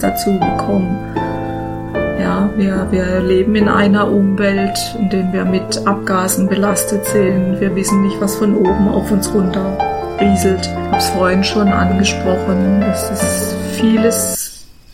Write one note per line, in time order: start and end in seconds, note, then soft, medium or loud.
0.00 0.38 G#2 soft
0.00 0.38 E3 soft
0.00 0.39 B3 soft
0.00 0.39 E4 soft
0.00 0.46 E5 medium
0.00 0.42 F5 medium
0.41 1.14 A2 medium
0.41 1.15 E3 soft
0.41 1.16 C4 soft
0.41 1.16 E4 soft
0.41 1.18 G5 medium
1.15 1.92 A2 medium
1.15 1.93 E3 soft
1.15 1.93 C4 soft
1.15 1.93 E4 soft
1.15 1.95 A5 medium
1.94 2.74 D2 medium
1.94 2.74 F3 soft
1.94 2.75 A3 soft
1.94 2.75 D4 soft
1.94 3.19 D5 medium
2.75 3.60 E2 soft
2.75 3.60 E3 soft
2.75 3.61 G#3 soft
2.75 3.61 B3 soft
3.17 3.63 B4 medium
3.60 5.42 A2 soft
3.60 5.43 E3 soft
3.60 5.43 A3 soft
3.60 5.44 C4 soft
3.60 5.04 A4 medium
4.58 5.47 F5 medium
5.46 7.03 A2 soft
5.46 6.66 E5 medium
5.69 6.00 A3 soft
5.88 6.20 E4 soft
6.08 6.40 A4 soft
6.28 6.59 C5 soft
6.47 6.79 A4 soft
6.65 6.99 C5 soft
6.65 7.06 D5 medium
6.88 7.07 A4 soft
7.06 8.63 C2 medium
7.06 7.89 C5 medium
7.28 7.61 E3 soft
7.49 7.82 E4 soft
7.70 8.02 A3 soft
7.88 8.21 A4 soft
7.88 8.66 C6 medium
8.10 8.40 E4 soft
8.29 8.59 A4 soft
8.48 8.67 E4 soft
8.65 10.16 D2 medium
8.65 9.81 A5 medium
8.87 9.17 F3 soft
9.06 9.36 D4 soft
9.25 9.55 F4 soft
9.44 9.74 A4 medium
9.63 9.93 D5 medium
9.80 10.12 A4 soft
9.80 10.18 G5 medium
10.02 10.20 F4 soft
10.19 11.67 F2 medium
10.19 10.95 F5 medium
10.40 10.69 F3 soft
10.58 10.88 D4 soft
10.76 11.06 F4 medium
10.93 11.25 A4 medium
10.93 11.69 G5 medium
11.14 11.44 D5 medium
11.32 11.62 A4 medium
11.51 11.70 F4 soft
11.67 13.18 F2 medium
11.67 12.83 F5 medium
11.89 12.19 A3 soft
12.08 12.39 D4 soft
12.26 12.57 A4 medium
12.46 12.77 C5 medium
12.65 12.95 D5 medium
12.81 13.15 C5 medium
12.81 13.21 E5 medium
13.02 13.22 A4 soft
13.19 14.35 F#2 medium
13.19 13.98 D5 medium
13.41 13.72 A3 soft
13.60 13.92 D4 soft
13.79 14.11 A4 medium
13.97 14.31 C5 medium
13.97 14.35 E5 medium
14.20 14.35 A4 soft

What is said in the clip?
dazu gekommen. Ja, wir, wir leben in einer Umwelt, in der wir mit Abgasen belastet sind. Wir wissen nicht, was von oben auf uns runter rieselt. Ich habe es vorhin schon angesprochen. Es ist vieles,